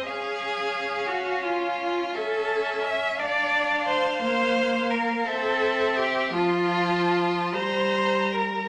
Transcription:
X:1
M:6/8
L:1/8
Q:3/8=57
K:Db
V:1 name="Violin"
f6 | [K:Dm] e3 f3- | f3 e3 | a3 b3 |]
V:2 name="Cello"
A3 G F2 | [K:Dm] A2 e d2 c | c2 B A2 G | F3 c2 B |]
V:3 name="Violin"
A3 G F2 | [K:Dm] A2 e d2 c | c2 B A2 G | F3 c2 B |]
V:4 name="Viola"
D6 | [K:Dm] ^C3 D3 | B,3 C3 | F,3 G,3 |]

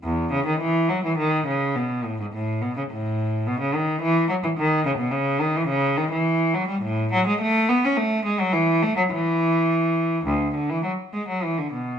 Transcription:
X:1
M:3/4
L:1/16
Q:1/4=105
K:Alyd
V:1 name="Cello" clef=bass
E,,2 C, D, E,2 F, E, D,2 C,2 | B,,2 A,, G,, A,,2 B,, C, A,,4 | B,, C, D,2 E,2 F, E, D,2 C, B,, | C,2 D, E, C,2 D, E,3 F, =G, |
[K:Emix] A,,2 F, G, A,2 B, C A,2 G, F, | E,2 A, F, E,8 | D,,2 D, E, F,2 G, F, E, D, B,,2 |]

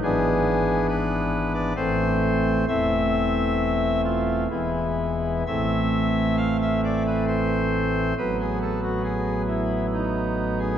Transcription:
X:1
M:3/4
L:1/16
Q:1/4=67
K:Am
V:1 name="Pipe organ"
^G4 B3 d c4 | e6 F2 E4 | e4 f e d B c4 | B ^G A ^F G2 E2 ^D3 G |]
V:2 name="Pipe organ" clef=bass
[^G,,,^G,,E,B,D]8 [A,,,A,,E,A,C]4 | [E,,,E,,E,A,C]8 [E,,,E,,E,^G,B,]4 | [A,,,A,,E,A,C]12 | [A,,,A,,^F,B,]12 |]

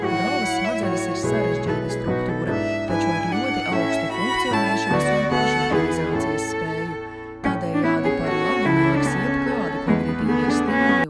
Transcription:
X:1
M:3/4
L:1/16
Q:1/4=148
K:E
V:1 name="Violin"
f6 e2 c4 | c4 B6 z2 | [K:A] e4 g4 f4 | e4 b4 a4 |
d4 f4 B4 | A8 z4 | z4 c8 | A8 A4 |
B4 G4 F4 |]
V:2 name="Cello"
F4 E4 F4 | G4 A2 G2 F2 A2 | [K:A] z4 E4 D4 | C4 F4 E4 |
F4 A4 G4 | A8- A2 z2 | C3 D E2 G2 F4 | E3 D C6 z2 |
G,3 A, B,2 D2 C4 |]
V:3 name="Grand piano"
[A,,F,Ec]8 [A,,F,Ec]4 | [B,,,G,EB]4 [B,,,G,EB]4 [B,,,B,DB]4 | [K:A] [G,,DEB]4 [G,,DEB]8 | [A,,CEA]8 [A,,CEA]4 |
[D,,B,FB]4 [D,,B,FB]4 [E,,B,EG]4 | [A,,CEA]12 | A,,2 C2 B,2 C2 A2 C2 | C,,2 C2 B,2 C2 A2 C2 |
E,,2 B,2 A,2 B,2 B2 B,2 |]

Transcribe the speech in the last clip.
galvas smadzenes ir sarežģīta struktūra, taču ar ļoti augstu funkcionēšanas un pašorganizācijas spēju. Tādējādi par labu nāks jebkādi kognitīvie stimuli